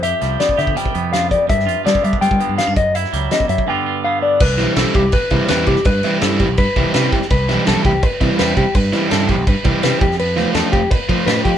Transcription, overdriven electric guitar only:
X:1
M:4/4
L:1/8
Q:1/4=166
K:C
V:1 name="Overdriven electric guitar"
z8 | z8 | z8 | z [E,G,CE] [E,G,CE] z2 [E,G,CE] [E,G,CE] z |
z [E,G,CE] [E,G,CE] z2 [E,G,CE] [E,G,CE] z | z [E,G,CE] [E,G,CE] z2 [E,G,CE] [E,G,CE] z | z [E,G,CE] [E,G,CE] z2 [E,G,CE] [E,G,CE] z | z [F,A,CF] [F,A,CF] z2 [F,A,CF] [F,A,CF] z |]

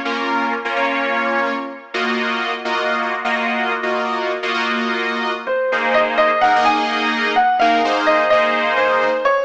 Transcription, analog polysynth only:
X:1
M:4/4
L:1/16
Q:1/4=127
K:Abmix
V:1 name="Analog polysynth"
[B,DFB]4 z [B,DFB] [B,DFd]6- [B,DFd] z3 | [B,FGe]4- [B,FGe] z [B,FGe]4 z [B,FGe]4 z | [B,FGe]4 z [B,FGe] [B,FGe]6- [B,FGe] z3 | [B,EAc]4- [B,EAc] z [B,EAB] [B,EAe]6- [B,EAe] z2 |
[B,EAB]2 [B,EAc]3 z [B,EAc]6- [B,EAc] z3 |]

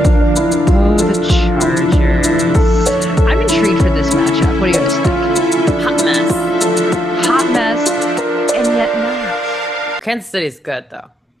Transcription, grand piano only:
X:1
M:4/4
L:1/8
Q:1/4=96
K:Dm
V:1 name="Grand piano"
D E F A F E D E | A ^c A E ^C E A c | F E D E F A F E | D F B d z4 |]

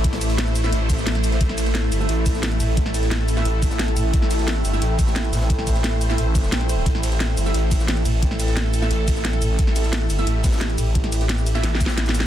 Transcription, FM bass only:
X:1
M:4/4
L:1/8
Q:1/4=176
K:Am
V:1 name="FM bass" clef=bass
A,,,4 z4 | z6 z A,,,- | A,,,4 z3 A,,, | z6 z A,,,- |
A,,,4 A,,,2 z2 | z6 z A,,,- | A,,,4 z3 A,,, | z6 z A,,,- |
A,,,4 z4 |]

